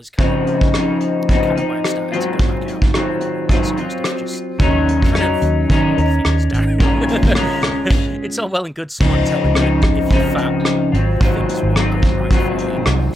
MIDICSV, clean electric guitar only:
0, 0, Header, 1, 2, 480
1, 0, Start_track
1, 0, Key_signature, -5, "major"
1, 0, Tempo, 550964
1, 164, Time_signature, 4, 2, 24, 8
1, 11449, End_track
2, 0, Start_track
2, 0, Title_t, "Clean electric guitar"
2, 0, Program_c, 0, 27
2, 158, Note_on_c, 0, 49, 74
2, 166, Note_on_c, 0, 53, 73
2, 173, Note_on_c, 0, 60, 80
2, 183, Note_on_c, 0, 63, 76
2, 629, Note_off_c, 0, 49, 0
2, 639, Note_on_c, 0, 49, 49
2, 652, Note_off_c, 0, 53, 0
2, 655, Note_on_c, 0, 53, 52
2, 659, Note_off_c, 0, 60, 0
2, 662, Note_on_c, 0, 60, 52
2, 665, Note_off_c, 0, 63, 0
2, 673, Note_on_c, 0, 63, 51
2, 1113, Note_off_c, 0, 49, 0
2, 1123, Note_on_c, 0, 49, 68
2, 1128, Note_off_c, 0, 53, 0
2, 1131, Note_on_c, 0, 53, 71
2, 1136, Note_off_c, 0, 60, 0
2, 1139, Note_on_c, 0, 60, 72
2, 1143, Note_off_c, 0, 63, 0
2, 1147, Note_on_c, 0, 63, 76
2, 1345, Note_off_c, 0, 63, 0
2, 1356, Note_on_c, 0, 63, 48
2, 1364, Note_off_c, 0, 49, 0
2, 1364, Note_off_c, 0, 60, 0
2, 1368, Note_off_c, 0, 53, 0
2, 1375, Note_on_c, 0, 60, 39
2, 1388, Note_on_c, 0, 53, 39
2, 1841, Note_off_c, 0, 63, 0
2, 1844, Note_on_c, 0, 65, 65
2, 1847, Note_off_c, 0, 60, 0
2, 1850, Note_on_c, 0, 60, 57
2, 1853, Note_off_c, 0, 53, 0
2, 1857, Note_on_c, 0, 54, 54
2, 1860, Note_on_c, 0, 51, 52
2, 1866, Note_on_c, 0, 44, 52
2, 2551, Note_off_c, 0, 51, 0
2, 2555, Note_on_c, 0, 51, 51
2, 2564, Note_off_c, 0, 54, 0
2, 2564, Note_off_c, 0, 65, 0
2, 2567, Note_off_c, 0, 60, 0
2, 2567, Note_on_c, 0, 54, 51
2, 2575, Note_off_c, 0, 44, 0
2, 2579, Note_on_c, 0, 60, 56
2, 2587, Note_on_c, 0, 65, 50
2, 3038, Note_on_c, 0, 44, 68
2, 3039, Note_off_c, 0, 51, 0
2, 3042, Note_on_c, 0, 51, 75
2, 3043, Note_off_c, 0, 60, 0
2, 3044, Note_off_c, 0, 54, 0
2, 3047, Note_off_c, 0, 65, 0
2, 3048, Note_on_c, 0, 54, 79
2, 3053, Note_on_c, 0, 60, 71
2, 3057, Note_on_c, 0, 65, 80
2, 3270, Note_off_c, 0, 65, 0
2, 3280, Note_on_c, 0, 65, 46
2, 3281, Note_off_c, 0, 44, 0
2, 3283, Note_off_c, 0, 51, 0
2, 3286, Note_off_c, 0, 54, 0
2, 3286, Note_off_c, 0, 60, 0
2, 3297, Note_on_c, 0, 60, 43
2, 3312, Note_on_c, 0, 54, 35
2, 3997, Note_on_c, 0, 51, 76
2, 4002, Note_off_c, 0, 54, 0
2, 4003, Note_off_c, 0, 65, 0
2, 4005, Note_on_c, 0, 54, 75
2, 4007, Note_off_c, 0, 60, 0
2, 4010, Note_on_c, 0, 61, 78
2, 4015, Note_on_c, 0, 63, 76
2, 4023, Note_on_c, 0, 70, 84
2, 4466, Note_off_c, 0, 54, 0
2, 4477, Note_on_c, 0, 54, 51
2, 4485, Note_off_c, 0, 61, 0
2, 4489, Note_on_c, 0, 61, 49
2, 4499, Note_off_c, 0, 63, 0
2, 4503, Note_on_c, 0, 63, 49
2, 4508, Note_off_c, 0, 70, 0
2, 4511, Note_on_c, 0, 70, 54
2, 4515, Note_off_c, 0, 51, 0
2, 4957, Note_off_c, 0, 54, 0
2, 4961, Note_on_c, 0, 51, 72
2, 4967, Note_off_c, 0, 61, 0
2, 4967, Note_on_c, 0, 54, 79
2, 4971, Note_on_c, 0, 61, 72
2, 4974, Note_off_c, 0, 63, 0
2, 4977, Note_off_c, 0, 70, 0
2, 4977, Note_on_c, 0, 63, 75
2, 4980, Note_on_c, 0, 70, 77
2, 5184, Note_off_c, 0, 70, 0
2, 5195, Note_on_c, 0, 70, 51
2, 5202, Note_off_c, 0, 63, 0
2, 5203, Note_off_c, 0, 51, 0
2, 5206, Note_off_c, 0, 54, 0
2, 5208, Note_off_c, 0, 61, 0
2, 5213, Note_on_c, 0, 63, 48
2, 5228, Note_on_c, 0, 61, 37
2, 5920, Note_on_c, 0, 46, 74
2, 5924, Note_on_c, 0, 51, 73
2, 5926, Note_on_c, 0, 56, 85
2, 5930, Note_off_c, 0, 61, 0
2, 5934, Note_off_c, 0, 63, 0
2, 5934, Note_on_c, 0, 61, 78
2, 5935, Note_off_c, 0, 70, 0
2, 5937, Note_on_c, 0, 65, 80
2, 5939, Note_on_c, 0, 70, 83
2, 6397, Note_off_c, 0, 56, 0
2, 6400, Note_on_c, 0, 56, 47
2, 6403, Note_off_c, 0, 46, 0
2, 6407, Note_off_c, 0, 61, 0
2, 6411, Note_on_c, 0, 61, 53
2, 6412, Note_off_c, 0, 70, 0
2, 6418, Note_off_c, 0, 65, 0
2, 6421, Note_on_c, 0, 65, 52
2, 6432, Note_on_c, 0, 70, 55
2, 6437, Note_off_c, 0, 51, 0
2, 6899, Note_off_c, 0, 70, 0
2, 7335, Note_off_c, 0, 56, 0
2, 7335, Note_off_c, 0, 61, 0
2, 7335, Note_off_c, 0, 65, 0
2, 7844, Note_on_c, 0, 49, 70
2, 7851, Note_on_c, 0, 53, 74
2, 7857, Note_on_c, 0, 60, 77
2, 7866, Note_on_c, 0, 63, 79
2, 8309, Note_off_c, 0, 49, 0
2, 8320, Note_on_c, 0, 49, 53
2, 8326, Note_off_c, 0, 53, 0
2, 8329, Note_on_c, 0, 53, 52
2, 8338, Note_off_c, 0, 60, 0
2, 8342, Note_on_c, 0, 60, 55
2, 8346, Note_off_c, 0, 63, 0
2, 8352, Note_on_c, 0, 63, 54
2, 8795, Note_off_c, 0, 49, 0
2, 8805, Note_on_c, 0, 49, 69
2, 8810, Note_off_c, 0, 53, 0
2, 8813, Note_on_c, 0, 53, 81
2, 8816, Note_off_c, 0, 60, 0
2, 8820, Note_on_c, 0, 60, 77
2, 8823, Note_off_c, 0, 63, 0
2, 8827, Note_on_c, 0, 63, 80
2, 9510, Note_off_c, 0, 63, 0
2, 9513, Note_on_c, 0, 65, 52
2, 9527, Note_off_c, 0, 49, 0
2, 9530, Note_off_c, 0, 60, 0
2, 9534, Note_on_c, 0, 60, 47
2, 9546, Note_off_c, 0, 53, 0
2, 9549, Note_on_c, 0, 54, 39
2, 9760, Note_on_c, 0, 44, 71
2, 9761, Note_off_c, 0, 65, 0
2, 9763, Note_off_c, 0, 54, 0
2, 9767, Note_off_c, 0, 60, 0
2, 9767, Note_on_c, 0, 51, 86
2, 9773, Note_on_c, 0, 54, 82
2, 9778, Note_on_c, 0, 60, 80
2, 9781, Note_on_c, 0, 65, 85
2, 10234, Note_off_c, 0, 51, 0
2, 10237, Note_on_c, 0, 51, 50
2, 10244, Note_off_c, 0, 44, 0
2, 10246, Note_off_c, 0, 54, 0
2, 10249, Note_on_c, 0, 54, 56
2, 10251, Note_off_c, 0, 60, 0
2, 10255, Note_off_c, 0, 65, 0
2, 10261, Note_on_c, 0, 60, 61
2, 10267, Note_on_c, 0, 65, 55
2, 10723, Note_on_c, 0, 44, 82
2, 10727, Note_off_c, 0, 51, 0
2, 10730, Note_on_c, 0, 51, 71
2, 10732, Note_off_c, 0, 60, 0
2, 10734, Note_off_c, 0, 54, 0
2, 10737, Note_on_c, 0, 54, 81
2, 10738, Note_off_c, 0, 65, 0
2, 10742, Note_on_c, 0, 60, 83
2, 10747, Note_on_c, 0, 65, 80
2, 11428, Note_off_c, 0, 65, 0
2, 11445, Note_off_c, 0, 60, 0
2, 11446, Note_off_c, 0, 44, 0
2, 11449, Note_off_c, 0, 51, 0
2, 11449, Note_off_c, 0, 54, 0
2, 11449, End_track
0, 0, End_of_file